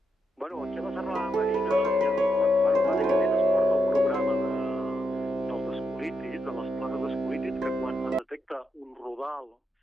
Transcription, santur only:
1.15 1.54 B4 medium
1.34 2.97 A4 medium
1.54 1.91 B4 medium
1.70 1.91 C#5 medium
1.85 2.07 C5 medium
2.01 2.81 B4 medium
2.18 2.81 C#5 medium
2.75 3.03 C5 medium
2.84 3.10 C#4 soft
2.84 6.38 E4 soft
2.93 6.19 F#4 soft
2.97 5.92 A4 soft
2.97 4.20 B4 soft
3.04 4.01 C5 soft
3.09 3.95 C#5 medium
3.95 4.20 C#5 medium
4.14 6.78 C5 medium
7.62 8.19 C5 medium
8.12 8.19 E5 medium

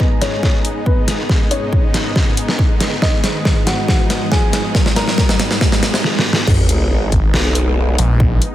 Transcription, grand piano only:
0.00 0.13 B3 medium
0.00 0.13 B4 medium
0.22 0.78 C#4 medium
0.22 0.78 C#5 medium
0.86 1.43 B3 medium
0.86 1.43 B4 medium
1.51 2.94 C#4 medium
1.51 2.94 C#5 medium
3.02 3.59 D#4 medium
3.02 3.59 D#5 loud
3.67 4.23 F#4 medium
3.67 4.23 F#5 medium
4.32 4.88 G#4 medium
4.32 4.88 G#5 medium
4.96 6.04 A#4 medium
4.96 6.04 A#5 medium

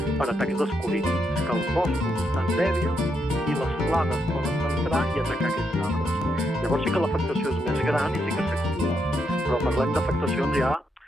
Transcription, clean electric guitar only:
0.07 0.22 A4 medium
0.23 0.38 G4 medium
0.39 0.70 A4 medium
0.72 0.87 G4 medium
0.88 1.03 A4 medium
1.03 1.34 C5 medium
1.36 1.52 D5 medium
1.52 1.68 C5 medium
1.68 1.99 A4 medium
2.00 2.15 C5 medium
2.17 2.48 C5 medium
2.49 2.65 A4 medium
2.66 2.97 C5 medium
2.99 3.14 D5 loud
3.15 3.30 A4 medium
3.30 3.46 A#4 medium
3.47 3.78 A4 loud
3.80 4.10 G4 medium
4.12 4.43 A4 medium
4.44 4.75 A4 medium
4.77 4.92 A#4 medium
4.93 5.24 C5 loud
5.25 5.41 D5 medium
5.42 5.57 C5 medium
5.57 5.88 A#4 medium
5.90 6.05 C5 medium
6.06 6.37 C5 medium
6.38 6.54 A4 medium
6.54 6.85 C5 medium
6.87 7.02 D5 loud
7.03 7.18 A4 medium
7.19 7.34 A#4 medium
7.35 7.66 A4 medium
7.67 7.98 G4 medium
7.99 8.30 A4 medium
8.31 8.62 A4 medium
8.64 8.79 A#4 medium
8.79 9.11 C5 loud
9.13 9.28 D5 medium
9.28 9.44 C5 medium
9.45 9.76 A4 medium
9.77 9.92 C5 loud
9.94 10.25 C5 medium
10.27 10.42 A4 medium
10.43 10.74 C5 medium

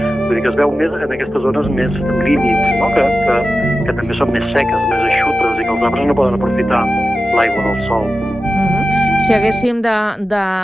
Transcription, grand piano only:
0.00 1.59 D2 medium
0.00 1.46 A2 soft
0.00 1.27 A3 soft
0.00 0.27 F4 medium
0.18 0.46 G4 medium
0.36 0.64 C5 soft
0.54 0.82 A4 medium
0.71 1.00 C5 medium
0.91 1.19 A4 medium
1.09 1.38 G4 soft
1.27 1.56 A3 soft
1.46 1.63 A2 soft
1.63 3.76 G1 medium
1.81 2.10 D2 soft
2.00 2.28 A#3 soft
2.17 2.45 F4 soft
2.35 2.63 A4 medium
2.54 2.82 D5 medium
2.72 3.00 A#4 soft
2.89 3.17 D5 medium
3.07 3.36 A#4 medium
3.26 3.54 A4 soft
3.43 3.72 A#3 soft
3.62 3.80 D2 soft
3.80 5.97 A#1 medium
3.99 4.27 F2 soft
4.18 4.46 A#3 soft
4.36 4.65 F4 soft
4.55 4.83 A#4 soft
4.72 5.01 C5 medium
4.91 5.20 A#4 soft
5.09 5.38 C5 medium
5.28 5.57 A#4 medium
5.47 5.76 F4 medium
5.65 5.94 A#3 soft
5.84 6.02 F2 soft
6.03 7.52 C2 medium
6.21 6.50 G2 soft
6.40 6.70 A#3 soft
6.58 6.88 D#4 soft
6.77 7.08 G4 soft
6.97 7.28 C5 soft
7.17 7.48 A#4 soft
7.37 7.56 C5 medium
7.57 8.40 C2 medium
7.78 8.12 G2 soft
8.00 8.35 A#3 soft
8.22 8.43 D4 soft
8.44 9.65 G1 soft
8.65 8.98 D2 soft
8.86 9.19 A#3 soft
9.07 9.40 E4 soft
9.27 9.60 G4 soft
9.48 9.65 D5 soft

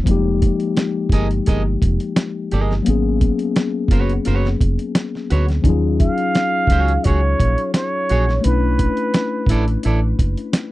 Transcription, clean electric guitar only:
0.78 muted clean electric guitar stroke soft
1.13 1.27 G#4 medium
1.13 1.27 A#4 medium
1.13 1.27 D#5 medium
1.47 1.61 G#4 medium
1.47 1.62 A#4 medium
1.47 1.62 D#5 medium
2.17 muted clean electric guitar stroke soft
2.52 2.72 G#4 medium
2.52 2.73 A#4 medium
2.52 2.73 D#5 medium
3.57 muted clean electric guitar stroke soft
3.91 4.12 F#4 medium
3.91 4.12 B4 medium
3.91 4.12 C#5 medium
4.26 4.47 F#4 medium
4.26 4.47 B4 medium
4.26 4.47 C#5 medium
4.96 muted clean electric guitar stroke soft
5.30 5.45 F#4 medium
5.30 5.45 B4 medium
5.30 5.46 C#5 medium
6.36 muted clean electric guitar stroke soft
6.70 6.91 F#4 medium
6.70 6.91 G#4 medium
6.70 6.92 C#5 medium
7.06 7.20 F#4 medium
7.06 7.20 G#4 medium
7.06 7.20 C#5 medium
7.75 muted clean electric guitar stroke soft
8.10 8.24 F#4 medium
8.10 8.25 G#4 medium
8.10 8.25 C#5 medium
9.16 muted clean electric guitar stroke soft
9.50 9.64 E4 medium
9.50 9.64 A4 medium
9.50 9.65 D5 medium
9.85 9.99 E4 medium
9.85 9.99 A4 medium
9.85 10.00 D5 medium
10.55 muted clean electric guitar stroke soft

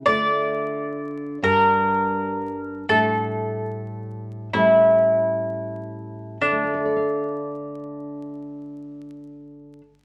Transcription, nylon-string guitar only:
0.06 1.38 D3 medium
0.06 1.38 A3 soft
0.06 1.38 F4 soft
1.42 2.84 G2 medium
1.42 2.84 G3 soft
1.42 2.84 D4 soft
2.89 4.49 A2 medium
2.89 4.49 G3 soft
2.89 4.49 D4 soft
4.54 6.37 A2 soft
4.54 6.37 G3 soft
4.54 6.37 C#4 soft
6.41 9.80 D3 soft
6.52 9.91 A3 soft
6.63 6.85 F4 soft
6.74 10.05 A4 soft
6.85 6.96 D5 soft
6.96 10.05 F5 soft

